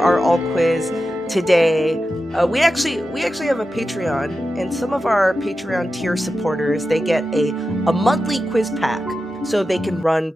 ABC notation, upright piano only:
X:1
M:6/8
L:1/16
Q:3/8=60
K:Em
V:1 name="Upright piano"
A8- A2 z2 | z12 | z12 | z12 |
z6 c'6 |]
V:2 name="Upright piano"
[C,,A,] C, A B A A, A A, A A, E A, | E,,2 B,2 D2 G2 D2 B,,2 | E,,2 B,2 D2 G2 D2 B,,2 | B,,,2 A,2 D2 F2 D2 F,,2 |
B,,,2 A,2 D2 F2 D2 F,,2 |]